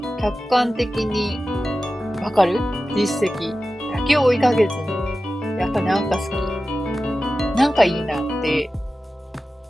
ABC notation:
X:1
M:4/4
L:1/8
Q:1/4=167
K:Dmix
V:1 name="Xylophone"
e z6 z | [K:D] z e d' z4 z | z e d' z4 z | z e c' z4 z |
z e c' z4 z | z e d' z4 z |]
V:2 name="Clean electric guitar"
B c A z A c B d | [K:D] B c A z A c B d | B c A z A c B d | A B G c G B A c |
A B G c G B A c | B c A d A c B d |]
V:3 name="Vibraphone"
z4 D z C D | [K:D] D z4 D z C | D z4 D z C | D z2 F z D z C |
D z2 F z D z C | D z2 F z D z C |]
V:4 name="Grand piano"
B, D, z A, z2 B, z | [K:D] B, D, z A, z2 B, C, | B, D, z A, z2 B, C, | A, D, z G, z2 A, C, |
A, D, z G, z2 A, C, | B, D, z A, z2 B, C, |]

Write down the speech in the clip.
客観的にわかる？実績だけを追いかけずに、やっぱなんか好き。なんかいいなって